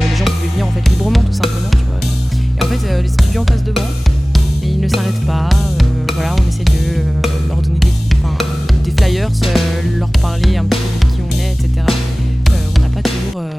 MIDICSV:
0, 0, Header, 1, 3, 480
1, 0, Start_track
1, 0, Key_signature, 2, "major"
1, 0, Tempo, 580833
1, 1663, Time_signature, 4, 2, 24, 8
1, 11019, End_track
2, 0, Start_track
2, 0, Title_t, "Fingered electric bass"
2, 0, Program_c, 0, 33
2, 0, Note_on_c, 0, 33, 75
2, 208, Note_off_c, 0, 33, 0
2, 215, Note_on_c, 0, 40, 74
2, 442, Note_off_c, 0, 40, 0
2, 465, Note_on_c, 0, 33, 74
2, 687, Note_off_c, 0, 33, 0
2, 711, Note_on_c, 0, 33, 88
2, 930, Note_off_c, 0, 33, 0
2, 952, Note_on_c, 0, 43, 69
2, 1171, Note_off_c, 0, 43, 0
2, 1190, Note_on_c, 0, 33, 65
2, 1410, Note_off_c, 0, 33, 0
2, 1420, Note_on_c, 0, 35, 76
2, 1644, Note_off_c, 0, 35, 0
2, 1667, Note_on_c, 0, 35, 76
2, 1888, Note_off_c, 0, 35, 0
2, 1913, Note_on_c, 0, 35, 72
2, 2131, Note_off_c, 0, 35, 0
2, 2151, Note_on_c, 0, 35, 73
2, 2370, Note_off_c, 0, 35, 0
2, 2393, Note_on_c, 0, 35, 74
2, 2611, Note_off_c, 0, 35, 0
2, 2633, Note_on_c, 0, 30, 82
2, 2851, Note_off_c, 0, 30, 0
2, 2871, Note_on_c, 0, 35, 70
2, 3089, Note_off_c, 0, 35, 0
2, 3108, Note_on_c, 0, 35, 67
2, 3328, Note_off_c, 0, 35, 0
2, 3358, Note_on_c, 0, 37, 74
2, 3574, Note_off_c, 0, 37, 0
2, 3595, Note_on_c, 0, 38, 75
2, 3812, Note_off_c, 0, 38, 0
2, 3824, Note_on_c, 0, 38, 71
2, 4046, Note_off_c, 0, 38, 0
2, 4063, Note_on_c, 0, 45, 82
2, 4285, Note_off_c, 0, 45, 0
2, 4310, Note_on_c, 0, 38, 74
2, 4529, Note_off_c, 0, 38, 0
2, 4553, Note_on_c, 0, 38, 90
2, 4770, Note_off_c, 0, 38, 0
2, 4788, Note_on_c, 0, 47, 69
2, 5008, Note_off_c, 0, 47, 0
2, 5020, Note_on_c, 0, 38, 75
2, 5243, Note_off_c, 0, 38, 0
2, 5266, Note_on_c, 0, 33, 72
2, 5487, Note_off_c, 0, 33, 0
2, 5508, Note_on_c, 0, 38, 78
2, 5728, Note_off_c, 0, 38, 0
2, 5744, Note_on_c, 0, 38, 69
2, 5966, Note_off_c, 0, 38, 0
2, 5981, Note_on_c, 0, 38, 70
2, 6204, Note_off_c, 0, 38, 0
2, 6217, Note_on_c, 0, 38, 73
2, 6442, Note_off_c, 0, 38, 0
2, 6460, Note_on_c, 0, 33, 86
2, 6684, Note_off_c, 0, 33, 0
2, 6705, Note_on_c, 0, 38, 67
2, 6926, Note_off_c, 0, 38, 0
2, 6935, Note_on_c, 0, 38, 66
2, 7161, Note_off_c, 0, 38, 0
2, 7180, Note_on_c, 0, 38, 72
2, 7404, Note_off_c, 0, 38, 0
2, 7420, Note_on_c, 0, 33, 76
2, 7644, Note_off_c, 0, 33, 0
2, 7662, Note_on_c, 0, 33, 72
2, 7885, Note_off_c, 0, 33, 0
2, 7903, Note_on_c, 0, 40, 78
2, 8125, Note_off_c, 0, 40, 0
2, 8144, Note_on_c, 0, 33, 72
2, 8366, Note_off_c, 0, 33, 0
2, 8381, Note_on_c, 0, 33, 88
2, 8604, Note_off_c, 0, 33, 0
2, 8624, Note_on_c, 0, 43, 71
2, 8846, Note_off_c, 0, 43, 0
2, 8869, Note_on_c, 0, 33, 71
2, 9089, Note_off_c, 0, 33, 0
2, 9107, Note_on_c, 0, 35, 72
2, 9328, Note_off_c, 0, 35, 0
2, 9335, Note_on_c, 0, 35, 75
2, 9561, Note_off_c, 0, 35, 0
2, 9577, Note_on_c, 0, 35, 77
2, 9803, Note_off_c, 0, 35, 0
2, 9824, Note_on_c, 0, 35, 73
2, 10047, Note_off_c, 0, 35, 0
2, 10068, Note_on_c, 0, 35, 67
2, 10289, Note_off_c, 0, 35, 0
2, 10298, Note_on_c, 0, 30, 84
2, 10523, Note_off_c, 0, 30, 0
2, 10545, Note_on_c, 0, 35, 77
2, 10768, Note_off_c, 0, 35, 0
2, 10781, Note_on_c, 0, 35, 70
2, 11005, Note_off_c, 0, 35, 0
2, 11019, End_track
3, 0, Start_track
3, 0, Title_t, "Drums"
3, 220, Note_on_c, 9, 37, 91
3, 220, Note_on_c, 9, 46, 45
3, 303, Note_off_c, 9, 37, 0
3, 303, Note_off_c, 9, 46, 0
3, 707, Note_on_c, 9, 46, 39
3, 711, Note_on_c, 9, 36, 90
3, 790, Note_off_c, 9, 46, 0
3, 794, Note_off_c, 9, 36, 0
3, 950, Note_on_c, 9, 36, 75
3, 1033, Note_off_c, 9, 36, 0
3, 1186, Note_on_c, 9, 37, 93
3, 1186, Note_on_c, 9, 46, 49
3, 1269, Note_off_c, 9, 37, 0
3, 1269, Note_off_c, 9, 46, 0
3, 1426, Note_on_c, 9, 36, 84
3, 1509, Note_off_c, 9, 36, 0
3, 1668, Note_on_c, 9, 46, 45
3, 1750, Note_off_c, 9, 46, 0
3, 2159, Note_on_c, 9, 37, 92
3, 2159, Note_on_c, 9, 46, 39
3, 2242, Note_off_c, 9, 37, 0
3, 2242, Note_off_c, 9, 46, 0
3, 2634, Note_on_c, 9, 36, 90
3, 2638, Note_on_c, 9, 46, 37
3, 2717, Note_off_c, 9, 36, 0
3, 2721, Note_off_c, 9, 46, 0
3, 2874, Note_on_c, 9, 36, 77
3, 2956, Note_off_c, 9, 36, 0
3, 3110, Note_on_c, 9, 37, 97
3, 3110, Note_on_c, 9, 46, 44
3, 3193, Note_off_c, 9, 37, 0
3, 3193, Note_off_c, 9, 46, 0
3, 3356, Note_on_c, 9, 36, 69
3, 3438, Note_off_c, 9, 36, 0
3, 3596, Note_on_c, 9, 36, 89
3, 3598, Note_on_c, 9, 46, 44
3, 3678, Note_off_c, 9, 36, 0
3, 3680, Note_off_c, 9, 46, 0
3, 4080, Note_on_c, 9, 37, 91
3, 4080, Note_on_c, 9, 46, 45
3, 4163, Note_off_c, 9, 37, 0
3, 4163, Note_off_c, 9, 46, 0
3, 4556, Note_on_c, 9, 36, 88
3, 4564, Note_on_c, 9, 46, 44
3, 4638, Note_off_c, 9, 36, 0
3, 4647, Note_off_c, 9, 46, 0
3, 4792, Note_on_c, 9, 36, 74
3, 4875, Note_off_c, 9, 36, 0
3, 5031, Note_on_c, 9, 37, 98
3, 5031, Note_on_c, 9, 46, 50
3, 5114, Note_off_c, 9, 37, 0
3, 5114, Note_off_c, 9, 46, 0
3, 5270, Note_on_c, 9, 36, 71
3, 5352, Note_off_c, 9, 36, 0
3, 5510, Note_on_c, 9, 36, 91
3, 5511, Note_on_c, 9, 46, 45
3, 5592, Note_off_c, 9, 36, 0
3, 5594, Note_off_c, 9, 46, 0
3, 5984, Note_on_c, 9, 37, 86
3, 5984, Note_on_c, 9, 46, 43
3, 6066, Note_off_c, 9, 37, 0
3, 6066, Note_off_c, 9, 46, 0
3, 6460, Note_on_c, 9, 46, 39
3, 6464, Note_on_c, 9, 36, 84
3, 6543, Note_off_c, 9, 46, 0
3, 6546, Note_off_c, 9, 36, 0
3, 6704, Note_on_c, 9, 36, 76
3, 6787, Note_off_c, 9, 36, 0
3, 6943, Note_on_c, 9, 37, 103
3, 6943, Note_on_c, 9, 46, 44
3, 7025, Note_off_c, 9, 37, 0
3, 7025, Note_off_c, 9, 46, 0
3, 7183, Note_on_c, 9, 36, 75
3, 7265, Note_off_c, 9, 36, 0
3, 7423, Note_on_c, 9, 36, 92
3, 7424, Note_on_c, 9, 46, 41
3, 7506, Note_off_c, 9, 36, 0
3, 7506, Note_off_c, 9, 46, 0
3, 7782, Note_on_c, 9, 38, 26
3, 7864, Note_off_c, 9, 38, 0
3, 7896, Note_on_c, 9, 38, 88
3, 7896, Note_on_c, 9, 46, 39
3, 7978, Note_off_c, 9, 38, 0
3, 7978, Note_off_c, 9, 46, 0
3, 8380, Note_on_c, 9, 46, 42
3, 8384, Note_on_c, 9, 36, 89
3, 8462, Note_off_c, 9, 46, 0
3, 8467, Note_off_c, 9, 36, 0
3, 8625, Note_on_c, 9, 36, 78
3, 8708, Note_off_c, 9, 36, 0
3, 8856, Note_on_c, 9, 38, 94
3, 8856, Note_on_c, 9, 46, 49
3, 8939, Note_off_c, 9, 38, 0
3, 8939, Note_off_c, 9, 46, 0
3, 9105, Note_on_c, 9, 36, 93
3, 9188, Note_off_c, 9, 36, 0
3, 9347, Note_on_c, 9, 46, 43
3, 9430, Note_off_c, 9, 46, 0
3, 9819, Note_on_c, 9, 38, 94
3, 9819, Note_on_c, 9, 46, 45
3, 9902, Note_off_c, 9, 38, 0
3, 9902, Note_off_c, 9, 46, 0
3, 10295, Note_on_c, 9, 46, 43
3, 10301, Note_on_c, 9, 36, 92
3, 10377, Note_off_c, 9, 46, 0
3, 10383, Note_off_c, 9, 36, 0
3, 10543, Note_on_c, 9, 36, 75
3, 10625, Note_off_c, 9, 36, 0
3, 10786, Note_on_c, 9, 38, 101
3, 10786, Note_on_c, 9, 46, 44
3, 10869, Note_off_c, 9, 38, 0
3, 10869, Note_off_c, 9, 46, 0
3, 11019, End_track
0, 0, End_of_file